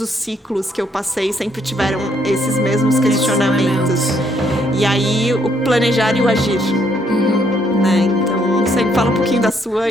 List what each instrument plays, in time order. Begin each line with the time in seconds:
1.35 analog synth pad C3, synth texture C4 C5, shaker
1.47 analog synth pad D#4 A#4
1.52 shaker
1.56 analog synth pad C4
1.80 frame drum, shaker
1.92 shaker
2.09 shaker
2.38 shaker
2.50 shaker
2.66 shaker
2.95 shaker
3.07 shaker
3.24 shaker
3.52 shaker
3.64 shaker
3.81 shaker
4.09 frame drum, shaker
4.21 shaker
4.38 frame drum, shaker
4.50 frame drum
4.67 shaker
4.79 shaker
4.95 shaker
5.24 shaker
5.36 shaker
5.52 shaker
5.81 shaker
5.92 analog synth pad G3, shaker
5.99 analog synth pad D4
6.09 shaker
6.25 analog synth pad F4
6.37 frame drum, shaker
6.50 shaker
6.66 shaker
6.95 shaker
7.07 shaker
7.23 shaker
7.52 shaker
7.64 shaker
7.81 shaker
8.09 shaker
8.21 shaker
8.37 shaker
8.66 frame drum, shaker
8.78 shaker
8.94 frame drum, shaker
9.05 frame drum
9.23 shaker
9.35 shaker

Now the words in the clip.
os ciclos que eu passei sempre tiveram esses mesmos questionamentos. Esses E aí o planejar e o agir. Uhum. Né? Então, não sei, fala um pouquinho da sua